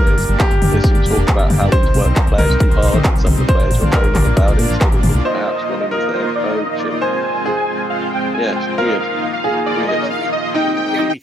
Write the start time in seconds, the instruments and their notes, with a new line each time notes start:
Already playing: supersaw synth A#3 D4 G4 D5, grand piano A#4
0.07 analog synth bass G1, closed hi-hat
0.18 analog synth bass G1, open hi-hat
0.28 analog synth bass G1, supersaw synth A#3 D4 G4 D5, closed hi-hat
0.40 grand piano G4, kick, clap, closed hi-hat
0.51 analog synth bass G1, closed hi-hat
0.62 analog synth bass G1, supersaw synth A#3 D4 G4 D5, open hi-hat, mid tom
0.73 analog synth bass G1, closed hi-hat
0.84 supersaw synth A#3 D4 G4 D5, kick, closed hi-hat
0.95 analog synth bass G1, closed hi-hat
1.06 analog synth bass G1, supersaw synth A#3 D4 G4 D5, open hi-hat
1.17 analog synth bass F1, closed hi-hat
1.28 kick, clap, closed hi-hat
1.39 analog synth bass G1, supersaw synth A#3 D4 G4 D5, closed hi-hat
1.50 analog synth bass G1, open hi-hat, mid tom
1.61 analog synth bass G1, supersaw synth A#3 D4 G4 D5, closed hi-hat
1.72 supersaw synth G3 C4 D#4 C5, grand piano C5, kick, closed hi-hat
1.83 analog synth bass C2, closed hi-hat
1.94 analog synth bass C2, open hi-hat
2.05 analog synth bass C2, supersaw synth G3 C4 D#4 C5, closed hi-hat
2.16 kick, clap, closed hi-hat
2.27 analog synth bass C2, closed hi-hat
2.38 analog synth bass C2, supersaw synth G3 C4 D#4 C5, grand piano A#4, open hi-hat, mid tom
2.49 analog synth bass C2, closed hi-hat
2.60 supersaw synth G3 C4 D#4 C5, kick, closed hi-hat
2.71 analog synth bass C2, closed hi-hat
2.82 analog synth bass C2, supersaw synth G3 C4 D#4 C5, open hi-hat
2.93 analog synth bass A#1, closed hi-hat, mid tom
3.04 kick, clap, closed hi-hat
3.16 analog synth bass C2, supersaw synth G3 C4 D#4 C5, closed hi-hat
3.27 analog synth bass C2, open hi-hat, mid tom
3.38 analog synth bass C2, supersaw synth G3 C4 D#4 C5, closed hi-hat
3.49 supersaw synth A#3 D4 F4 D5, grand piano C5, kick, closed hi-hat
3.60 analog synth bass A#1, closed hi-hat
3.71 analog synth bass A#1, open hi-hat
3.82 analog synth bass A#1, supersaw synth A#3 D4 F4 D5, closed hi-hat, mid tom
3.93 grand piano A#4, kick, clap, closed hi-hat
4.04 analog synth bass A#1, closed hi-hat
4.15 analog synth bass A#1, supersaw synth A#3 D4 F4 D5, clap, open hi-hat, mid tom
4.26 analog synth bass A#1, closed hi-hat
4.37 supersaw synth A#3 D4 F4 D5, kick, closed hi-hat
4.48 analog synth bass C2, closed hi-hat
4.59 analog synth bass A#2, supersaw synth A#3 D4 F4 D5, open hi-hat
4.70 analog synth bass A#1, closed hi-hat
4.81 kick, clap, closed hi-hat
4.92 analog synth bass A#1, supersaw synth A#3 D4 F4 D5, closed hi-hat
5.03 analog synth bass A#1, open hi-hat, mid tom
5.14 analog synth bass C2, supersaw synth A#3 D4 F4 D5, closed hi-hat
5.25 supersaw synth A#3 D#4 F4 D#5, grand piano C5, crash
5.47 supersaw synth D#5
5.58 supersaw synth A#3 D#4 F4 D#5
5.80 supersaw synth D#5
5.91 supersaw synth A#3 D#4 F4 D#5, grand piano A#4
6.13 supersaw synth A#3 D#4 F4 C5 D#5
6.35 supersaw synth A#3 D#4 F4 D5 D#5
6.57 supersaw synth D#5
6.68 supersaw synth A#3 D#4 F4 D#5
6.79 supersaw synth D5
6.90 supersaw synth A#3 D#4 F4 D#5
7.01 supersaw synth G#3 C4 F4 C5 G#5, grand piano C5
7.24 supersaw synth G#5
7.34 supersaw synth G#3 C4 F4 C5
7.46 grand piano G#4
7.57 supersaw synth G#5
7.68 supersaw synth G#3 C4 F4 C5
7.90 supersaw synth G#3 C4 F4 C5 F5
8.12 supersaw synth G#3 C4 F4 C5 G5
8.34 supersaw synth G#5
8.45 supersaw synth G#3 C4 F4 C5
8.56 supersaw synth G5
8.67 supersaw synth G#3 C4 F4 C5
8.78 supersaw synth A#3 D#4 F4 D#5 F5, grand piano A#4
9.00 supersaw synth F5
9.11 supersaw synth A#3 D#4 F4 D#5
9.33 supersaw synth F5
9.44 supersaw synth A#3 D#4 F4 D#5, grand piano G#4
9.66 supersaw synth A#3 D#4 F4 D5 D#5
9.88 supersaw synth A#3 D#4 F4 D#5
10.10 supersaw synth F5
10.21 supersaw synth A#3 D#4 F4 D#5
10.32 supersaw synth D#5
10.43 supersaw synth A#3 D#4 F4 D#5
10.54 supersaw synth C4 D#4 G4 D#5 G5, grand piano D#4
10.76 supersaw synth G5
10.87 supersaw synth C4 D#4 G4 D#5
10.99 grand piano D#4
11.10 supersaw synth G5